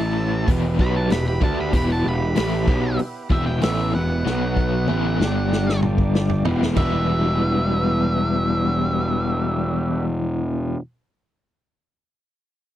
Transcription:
Already playing: A1 A2 E3 A3 E4 A4 E5 A5
0.17 A3 E4 A4 E5
0.46 E1 E2 B2 E3 B3 E4 G4 B4, kick, open hi-hat
0.76 B1 B2 F#3 B3 E4 G4 B4, kick
0.81 B5
0.94 F#4 A5
1.08 E2 B2 B3 E4 G4 B4, open hi-hat
1.12 E1 G4 B5, snare
1.27 G4 B5
1.40 D2 D3 A3 B3 D4 E4 F#4 G4 B4 A5, kick
1.57 G4 B5
1.72 E1 E2 B2 E3 B3 E4 G4 B4, kick, open hi-hat
1.76 B5
1.87 F#4
1.92 A5
2.03 E1 E2 B2 B3 E4 G4 B4
2.08 B5
2.35 A1 A2 E3 A3 B3 E4 G4 B4 B5, snare, open hi-hat
2.66 B1 B2 F#3 B3 E4 G4 B4, kick
2.97 B3 E4 G4 B4, muted overdriven electric guitar stroke, muted picked electric bass stroke, open hi-hat
3.30 E1 E2 B2 E3 B3 C4 E4 G4 B4 E5, kick
3.46 E4 G5
3.61 A1 A2 E3 A3 B3 E4 G4 B4 E5, snare, open hi-hat
3.93 E1 E2 B2 B3 E4 G4 B4 F#5
4.24 B1 B2 F#3 B3 F#4 B4, snare
4.56 F#3 B3 F#4 B4, kick
4.88 A1 A2 E3 A3 B3 E4 G4 B4, mid tom
5.19 G1 G2 D3 G3, snare
5.23 D4 G4 D5
5.53 snare
5.69 snare
5.82 G3 D4 G4 D5, mid tom
5.98 kick
6.14 G3 D4 G4 D5, snare
6.29 floor tom
6.45 E1 E2 B2 E3 B3 E4 G4 B4, floor tom
6.63 snare
6.76 E1 E3 G3 B3 D4 E4 F#4 G4 B4 E5, kick, floor tom, crash

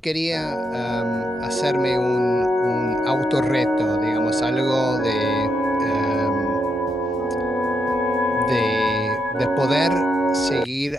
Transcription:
0.32 F#2 A#3 C#5 F#5 A#5
1.56 F#4 C#5 F#5 A#5
2.72 D#4
4.98 F2 C#4 C#5 G#5 B5
7.19 B3 C#5 G#5 B5
9.34 F#2 C#4 C#5 F#5 A#5
10.51 F2 A#4 C#5 F#5 A#5

